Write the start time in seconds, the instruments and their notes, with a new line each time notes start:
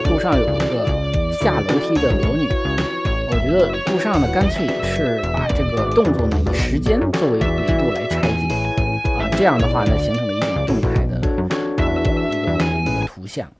Already playing: tine electric piano E4 F#4 A4 C#5
0.05 analog synth bass D2, lead electric guitar D5, kick, closed hi-hat
0.32 tine electric piano E4 F#4 A4 D5, lead electric guitar D5, kick, closed hi-hat
0.47 analog synth bass C#2
0.60 snare, clap, closed hi-hat
0.87 analog synth bass C#2, kick, closed hi-hat
1.14 analog synth bass E2, kick, closed hi-hat
1.41 analog synth bass D2, tine electric piano E4 F#4 A4 C#5, closed hi-hat
1.68 analog synth bass D3, tine electric piano E4 F#4 A4 D5, snare, clap, closed hi-hat
1.95 analog synth bass D2, lead electric guitar C#5, open hi-hat
2.10 analog synth bass G#1, tine electric piano E4 F#4 A4 C#5, kick
2.23 analog synth bass A1, kick, closed hi-hat
2.50 tine electric piano E4 F#4 B4 C#5, kick, closed hi-hat
2.65 analog synth bass C#2
2.78 snare, clap, closed hi-hat
3.05 analog synth bass A1, lead electric guitar C#5, kick, closed hi-hat
3.32 analog synth bass E1, lead electric guitar E5, kick, closed hi-hat
3.58 analog synth bass F#1, tine electric piano E4 F#4 B4 C#5, closed hi-hat
3.74 lead electric guitar C#5
3.85 tine electric piano E4 F#4 B4 C#5, snare, clap, closed hi-hat
4.14 analog synth bass D#1, lead electric guitar F#5, open hi-hat
4.27 tine electric piano E4 F#4 B4 C#5
4.41 analog synth bass E1, lead electric guitar E5, kick, snare, closed hi-hat
4.56 snare
4.68 tine electric piano F#4 G#4 B4 D5, snare, closed hi-hat
4.83 analog synth bass F#1
4.96 closed hi-hat
5.23 analog synth bass E1, closed hi-hat
5.37 mid tom
5.48 analog synth bass E1, lead electric guitar D5, kick, closed hi-hat, mid tom
5.77 analog synth bass G#1, tine electric piano F#4 G#4 B4 E5, closed hi-hat
5.92 closed hi-hat
6.04 analog synth bass E2, tine electric piano F#4 G#4 B4 D5, closed hi-hat
6.19 floor tom
6.31 analog synth bass D2, floor tom, open hi-hat
6.46 analog synth bass A#1, tine electric piano F#4 G#4 B4 D5, closed hi-hat, floor tom
6.59 analog synth bass B1, kick, closed hi-hat
6.86 tine electric piano F#4 A4 C#5 D5, kick, closed hi-hat
7.01 analog synth bass F#2
7.13 tine electric piano F#4 A4 C#5 D5, snare, clap, closed hi-hat
7.40 analog synth bass E2, tine electric piano F#4 G#4 B4 D5, lead electric guitar E5, kick, closed hi-hat
7.68 analog synth bass E3, kick, closed hi-hat
7.96 closed hi-hat
8.11 analog synth bass E2
8.23 analog synth bass E2, lead electric guitar G#5, snare, clap, closed hi-hat
8.50 analog synth bass A1, tine electric piano E4 G#4 B4 C#5, open hi-hat
8.65 lead electric guitar G#5
8.78 analog synth bass A1, kick, closed hi-hat
9.04 tine electric piano E4 G#4 B4 C#5, kick, closed hi-hat
9.20 analog synth bass A1, lead electric guitar E5
9.32 tine electric piano E4 G#4 B4 C5, snare, clap, closed hi-hat
9.39 tine electric piano C#5
9.60 analog synth bass B1, lead electric guitar D5, kick, closed hi-hat
9.86 analog synth bass D2, kick, closed hi-hat
10.14 closed hi-hat
10.42 snare, clap, closed hi-hat
10.56 analog synth bass C#2
10.68 analog synth bass A1, tine electric piano E4 F#4 A4 C#5, open hi-hat
10.83 analog synth bass A#1, tine electric piano E4 F#4 A4 B4, kick
10.96 analog synth bass B1, kick, closed hi-hat
11.23 tine electric piano D4 F#4 A4 C#5, kick, closed hi-hat
11.38 analog synth bass F#2
11.50 tine electric piano D4 F#4 A4 C#5, snare, clap, closed hi-hat
11.77 analog synth bass E2, tine electric piano D4 F#4 G#4 B4, lead electric guitar E5, kick, closed hi-hat
12.05 analog synth bass E3, kick, closed hi-hat
12.32 closed hi-hat
12.47 analog synth bass E2
12.60 analog synth bass E2, lead electric guitar G#5, snare, clap, closed hi-hat
12.86 analog synth bass A1, tine electric piano C#4 E4 G#4 B4, open hi-hat
13.03 lead electric guitar G#5